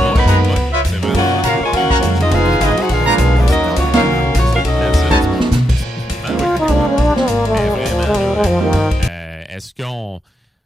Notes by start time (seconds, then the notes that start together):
Already playing: G#2 D#3 F#3 B3 C#4 F#4 A#4 C#5
0.15 D#3 F#3 B3 D#4 A#4 B4, kick, crash
0.25 F#2 F#3 G#3 A#3 B3 D#4 G#4 B4 F#5 A#5, hi-hat pedal
0.44 ride
0.56 C#2, kick, ride
0.72 F4 B4 C#5 E5
0.85 F2, kick, hi-hat pedal, ride
1.03 F#3 G#3 A#3 C#4 G#4, ride
1.14 F#2 A#3 C#4 F4 F#4 A#4 F#5, kick, ride
1.43 A#2 A#3 C#4 F4 F#4 A#4 C#5 F5 A#5, kick, hi-hat pedal, ride
1.60 G#3 F4 A#4 C#5 G#5, muted upright bass stroke
1.72 D#2 A#3 C#4 F#4 A#4 F5 F#5, kick, ride
1.90 F#4 C#5 F5 A#5, kick
2.02 F2 F#3 G#3 A#3 C#4 F4, kick, hi-hat pedal, ride
2.20 C4 D#4 F4 G#4 D#5, ride
2.31 F1 F3 G#3 B3 D#4 F4 G#4 B4 F5, kick, ride
2.60 G#1 G#3 B3 D#4 F4 G#4 B4 D#5 G#5, kick, hi-hat pedal, ride
2.77 D#4 F#4 G#4 C5 F#5, muted upright bass stroke, ride
2.89 A#1 G#3 D4 F4 G#4 B4 F5, kick, ride
3.07 G#3 A#3 B3 D4 F4 G#4 B4 D5 A#5
3.18 B1, kick, hi-hat pedal, ride
3.37 F3 G#3 B3 D4 F4 G#4 D5
3.48 D#2 F#3 A#3 C#4 D#4 F#4 A#4 D#5, kick, ride
3.76 C#2 F#3 A#3 C#4 F4 F#4 C#5, kick, hi-hat pedal, ride
3.93 F#3 A#3 C#4 D#4 F4 F#4 A#4 C#5 F5, snare, ride
4.05 C2
4.35 A#1 F#3 A#3 C#4 F4 F#4 C#5, kick, hi-hat pedal, ride
4.52 A#3 C#4 F4 F#4 A#4 F5, ride
4.64 B1 F#3 A3 C#4 D#4 F#4 A4 D#5, kick, ride
4.93 D#2, kick, hi-hat pedal, ride
5.10 A3 B3 C#4 D#4 F#4 B4 C#5 A5, kick, ride
5.22 F#2
5.39 muted upright bass stroke, snare
5.51 B2, snare, hi-hat pedal
5.69 kick, crash
5.80 A#2 F4 A#4 C#5 G#5, kick
6.09 D#2, kick, hi-hat pedal, ride
6.27 G#3 A#3 C4 C#4 F4, ride
6.39 C#2 F4, kick, ride
6.56 D#4, ride
6.68 C2 G#3 A#3 C4 C#4 D4 F4, kick, hi-hat pedal, ride
6.89 C#4
6.97 A#1 D4 D5, kick, ride
7.16 C4, muted upright bass stroke, snare
7.27 G#1 A#3, kick, hi-hat pedal, ride
7.45 A3, ride
7.56 A#1 G#3, kick, ride
7.73 C3, muted upright bass stroke
7.85 D2 F3, kick, hi-hat pedal, ride
8.02 G#3, ride
8.14 D#2 G3 D#4 C5 G5, kick, ride
8.36 G#3
8.44 F2 F3, kick, hi-hat pedal, ride
8.60 D#3 G3 A#3 C4 D#4 F4
8.73 G2, kick, ride
8.91 kick, ride
9.02 A#2, kick, hi-hat pedal, ride